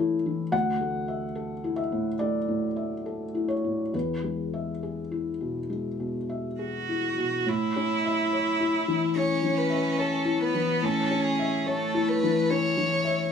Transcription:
Already playing: felt piano E3 A3 A4 C#5
0.00 felt piano E4
0.26 felt piano E3
0.52 felt piano D2 F#5
0.81 felt piano A3
1.08 felt piano E5
1.35 felt piano A4
1.64 felt piano E4
1.76 felt piano E5
1.92 felt piano A2
2.19 felt piano A3 D5
2.48 felt piano A2
2.76 felt piano E5
3.06 felt piano A4
3.35 felt piano E4
3.48 felt piano C#5
3.65 felt piano A2
3.93 felt piano E2 B4
4.23 felt piano G#3
4.54 felt piano E5
4.83 felt piano G#4
5.12 felt piano E4
5.41 felt piano B2
5.70 felt piano G#3
6.00 felt piano B2
6.29 felt piano E5
6.59 cello F#4, felt piano G#4
6.89 felt piano E4
7.18 felt piano B2
7.46 felt piano A2, cello E4
7.76 felt piano C#4
8.05 felt piano E5
8.33 felt piano C#5
8.60 felt piano E4
8.88 felt piano E3
9.16 felt piano C#4, cello C#4, violin C#5
9.43 felt piano E3
9.58 violin B4
9.70 felt piano E5
9.97 violin A4, felt piano C#5
10.25 felt piano E4
10.41 cello B3, violin B4
10.55 felt piano E3
10.82 felt piano A2, cello C#4, violin A4
11.11 felt piano C#4
11.25 violin G#4
11.39 felt piano E5
11.66 cello A3, violin A4, felt piano C#5
11.94 felt piano E4
12.08 violin B4
12.23 felt piano E3
12.50 felt piano C#4, violin C#5
12.77 felt piano E3
13.05 felt piano E5

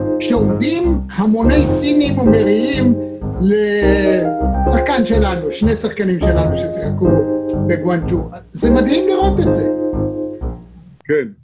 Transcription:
Already playing: reed electric piano D#4 F4 G#4 C5
0.37 double bass G#1
0.48 double bass G#2
0.85 double bass C2
1.43 double bass C#2, reed electric piano D#4 F4 G#4 C5
1.56 double bass D#2
1.67 double bass F1
2.05 double bass G1
2.25 double bass G#1, reed electric piano D#4 G4 G#4 C5
2.74 double bass G1
3.22 double bass G#1
3.34 double bass A#1
3.82 double bass C2, reed electric piano D#4 G4 G#4 A#4
4.06 reed electric piano D#5
4.25 reed electric piano F5
4.41 double bass C2
4.53 double bass C2, reed electric piano G5
4.65 double bass C#2, reed electric piano C#4 F4 G#4 C5
5.13 double bass C#2
5.62 double bass D#2
6.21 double bass C#2, reed electric piano C#4 F4 G#4 D#5
6.34 double bass D#2
6.46 double bass F1
6.83 double bass G1
7.04 double bass G#1, reed electric piano D#4 G4 G#4 C5
7.54 double bass G1
8.02 double bass G#1
8.15 double bass A#1
8.62 double bass C2, reed electric piano D#4 G4 G#4 A#4
8.70 reed electric piano C5
9.22 double bass C2
9.34 double bass G1
9.44 double bass G#1, reed electric piano D#4 F4 G#4 C5
9.94 double bass G#1
10.42 double bass A#1

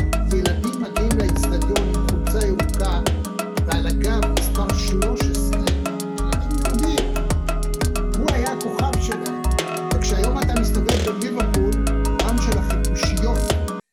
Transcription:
Already playing: ambient pad G#3 B3 D#4 F#4 G#4
0.00 sub bass G#1
0.13 kalimba G#3, cross-stick, closed hi-hat
0.31 kalimba B3, closed hi-hat
0.45 sub bass D#2, ambient pad B4, kick, snare, closed hi-hat
0.64 kalimba F#3, closed hi-hat
0.67 closed hi-hat
0.73 closed hi-hat
0.96 sub bass G#1, kalimba G#3, cross-stick, closed hi-hat
1.11 kalimba C#4, kick, closed hi-hat
1.20 kick
1.29 kick, closed hi-hat
1.36 kick
1.43 kalimba G#4, cross-stick, closed hi-hat
1.62 kalimba D#3, closed hi-hat
1.76 sub bass G#1, kalimba G#4, cross-stick, snare, closed hi-hat
1.94 kalimba F#3, closed hi-hat
2.09 kalimba G#3, kick, closed hi-hat
2.27 kalimba G#3, cross-stick, closed hi-hat
2.41 closed hi-hat
2.59 sub bass G#1, kalimba D#4, kick, cross-stick, closed hi-hat
2.63 closed hi-hat
2.69 closed hi-hat
2.74 kalimba G#3, closed hi-hat
2.80 closed hi-hat
2.85 closed hi-hat
2.92 kalimba B3
3.06 sub bass D#2, kick, cross-stick, snare, closed hi-hat
3.25 kalimba F#3, closed hi-hat
3.39 cross-stick, closed hi-hat
3.57 kalimba G#3, kick, closed hi-hat
3.72 sub bass G#1, kalimba C#4, kick, closed hi-hat
3.90 closed hi-hat
4.04 kalimba G#4, closed hi-hat
4.23 kalimba D#3, cross-stick, closed hi-hat
4.37 snare, closed hi-hat
4.55 kalimba F#3, closed hi-hat
4.69 sub bass F#1, kalimba F#3, ambient pad F#3, kick, cross-stick, closed hi-hat
4.88 kalimba F#3, ambient pad C#4, closed hi-hat
5.02 cross-stick, closed hi-hat
5.20 sub bass F#1, kalimba C#4, kick, closed hi-hat
5.35 kalimba G#3, closed hi-hat
5.53 kalimba A3, cross-stick, closed hi-hat
5.67 sub bass C#2, kick, snare, closed hi-hat
5.86 kalimba E3, cross-stick, closed hi-hat
6.00 closed hi-hat
6.18 sub bass F#1, kalimba F#3, closed hi-hat
6.33 kalimba B3, kick, cross-stick, closed hi-hat
6.51 closed hi-hat
6.54 closed hi-hat
6.58 closed hi-hat
6.62 kalimba F#4, cross-stick, closed hi-hat
6.65 closed hi-hat
6.70 closed hi-hat
6.74 closed hi-hat
6.79 closed hi-hat
6.83 kalimba C#3, closed hi-hat
6.98 sub bass E1, kalimba F#4, snare, closed hi-hat
7.16 kalimba E3, cross-stick, closed hi-hat
7.30 kalimba E3, kick, closed hi-hat
7.49 kalimba E3, cross-stick, closed hi-hat
7.58 ambient pad F#4
7.63 ambient pad B3, closed hi-hat
7.74 closed hi-hat
7.81 sub bass E1, kalimba B3, kick, closed hi-hat
7.85 closed hi-hat
7.96 kalimba F#3, cross-stick, closed hi-hat
8.14 kalimba G#3, closed hi-hat
8.28 sub bass B1, kick, cross-stick, snare
8.46 kalimba D#3, closed hi-hat
8.61 closed hi-hat
8.79 kalimba E3, kick, cross-stick
8.93 sub bass G#1, kalimba E3, kick, closed hi-hat
9.12 cross-stick, closed hi-hat
9.26 kalimba B3, closed hi-hat
9.44 sub bass B1, kalimba D#3, closed hi-hat
9.51 closed hi-hat
9.59 kalimba E3, cross-stick, snare, closed hi-hat
9.61 cross-stick
9.64 cross-stick
9.66 cross-stick, closed hi-hat
9.69 cross-stick
9.72 cross-stick
9.74 kalimba E3, cross-stick, closed hi-hat
9.91 sub bass G#1, ambient pad G#3, kalimba G#3, kick, closed hi-hat
10.09 kalimba G#3, ambient pad D#4, closed hi-hat
10.24 cross-stick, closed hi-hat
10.42 sub bass G#1, kalimba D#4, kick, closed hi-hat
10.56 kalimba G#3, cross-stick, closed hi-hat
10.75 kalimba B3, closed hi-hat
10.89 sub bass D#2, kick, snare, closed hi-hat
10.92 snare
10.94 snare
10.97 snare
10.99 snare
11.02 snare
11.05 kalimba F#3, cross-stick, snare, closed hi-hat
11.11 ambient pad B4
11.22 closed hi-hat
11.40 sub bass G#1, kalimba G#3, cross-stick, closed hi-hat
11.54 kalimba C#4, kick, closed hi-hat
11.72 kalimba G#4, closed hi-hat
11.87 cross-stick, closed hi-hat
12.05 kalimba D#3, closed hi-hat
12.19 sub bass G#1, kalimba G#4, cross-stick, snare
12.29 closed hi-hat
12.38 kalimba F#3, closed hi-hat
12.52 kalimba G#3, kick, closed hi-hat
12.70 kalimba G#3, cross-stick, closed hi-hat
12.85 closed hi-hat
13.03 sub bass G#1, kalimba D#4, kick, cross-stick, closed hi-hat
13.17 kalimba G#3, closed hi-hat
13.36 kalimba B3, closed hi-hat
13.38 closed hi-hat
13.40 closed hi-hat
13.42 closed hi-hat
13.44 closed hi-hat
13.46 closed hi-hat
13.48 sub bass D#2, kick, cross-stick, snare, closed hi-hat
13.50 closed hi-hat
13.68 kalimba F#3, closed hi-hat

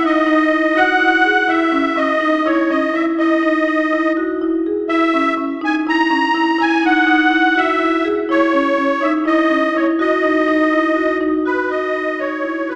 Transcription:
0.03 marimba D#4, accordion D#5
0.26 marimba D#4
0.51 marimba E4
0.75 marimba F#4, accordion F#5
1.00 marimba E4
1.25 marimba G#4
1.48 marimba E4, accordion E5
1.72 marimba C#4
1.96 marimba C#4, accordion D#5
2.21 marimba D#4
2.46 marimba E4, accordion C#5
2.70 marimba C#4, accordion D#5
2.94 marimba E4, accordion E5
3.19 marimba E4, accordion D#5
3.43 marimba D#4
3.68 marimba D#4
3.93 marimba E4
4.17 marimba F#4
4.41 marimba E4
4.66 marimba G#4
4.89 marimba E4, accordion E5
5.14 marimba C#4
5.37 marimba C#4
5.61 marimba D#4, accordion G#5
5.87 marimba E4, accordion A#5
6.10 marimba C#4
6.34 marimba E4
6.59 marimba E4, accordion G#5
6.83 marimba D#4, accordion F#5
7.07 marimba D#4
7.30 marimba E4
7.55 marimba F#4, accordion E5
7.80 marimba E4
8.05 marimba G#4
8.29 marimba E4, accordion C#5
8.53 marimba C#4
8.78 marimba C#4
9.01 marimba D#4, accordion E5
9.25 marimba E4, accordion D#5
9.50 marimba C#4
9.75 marimba E4, accordion C#5
9.99 marimba F#4, accordion D#5
10.23 marimba D#4
10.48 marimba D#4
10.73 marimba E4
10.96 marimba F#4
11.21 marimba D#4
11.45 marimba F#4, accordion B4
11.70 marimba F#4, accordion D#5
11.94 marimba D#4
12.19 marimba D#4, accordion C#5
12.42 marimba E4
12.68 marimba F#4, accordion B4

